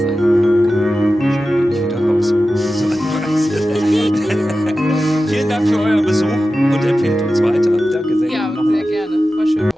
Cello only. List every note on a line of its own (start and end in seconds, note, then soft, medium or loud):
0.00 0.61 G#2 medium
0.69 1.15 G#2 medium
1.20 1.66 C#3 medium
1.71 2.40 G#2 medium
2.48 2.94 G#2 medium
3.00 3.46 D#3 medium
3.51 4.19 G#2 medium
4.27 4.73 G#2 medium
4.78 5.23 D#3 medium
5.28 5.96 G#2 medium
6.03 6.49 G#2 medium
6.53 6.99 C#3 medium
7.04 7.72 G#2 medium
9.58 9.71 G#2 medium